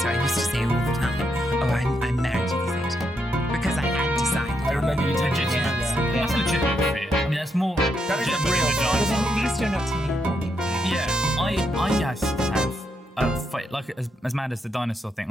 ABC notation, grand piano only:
X:1
M:4/4
L:1/8
Q:1/4=182
K:Fm
V:1 name="Grand piano"
[F,Ff]2 [A,Aa]2 [F,Ff] [B,Bb]2 [F,Ff]- | [F,Ff] [B,Bb]2 [G,Gg]2 [=E=e=e']2 [Ccc'] | [F,Ff]2 [A,Aa]2 [F,Ff] [B,Bb]2 [F,Ff]- | [F,Ff] [B,Bb]2 [G,Gg]2 [=E=e=e']2 [Ccc'] |
[F,Ff]2 [A,Aa]2 [F,Ff] [B,Bb]2 [F,Ff] | [ABd] [ABd] z [ABd] z3 [GBc] | [F,Ff]2 [Ccc'] [B,Bb]2 [Ddd'] [F,Ff] [B,Bb]- | [B,Bb] [Fff']2 [G,Gg]2 [=E,=E=e] [G,Gg]2 |
[F,Ff]2 [Ccc'] [B,Bb]2 [Ddd'] [F,Ff] [B,Bb] | [DFA] z [DFA] [DFA] [GBc] z3 | [F,CFAcf] z6 z |]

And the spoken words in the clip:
So I used to say all the time, "Oh, I'm I'm married to the theatre," because I had decided. I remember it. you telling me. legitimate. Yeah. That's a legitimate fear. I mean, that's more. That is a real than the fear. But then at least thing. you're not telling a porcupine. Yeah, I I used to have like as, as mad as the dinosaur thing.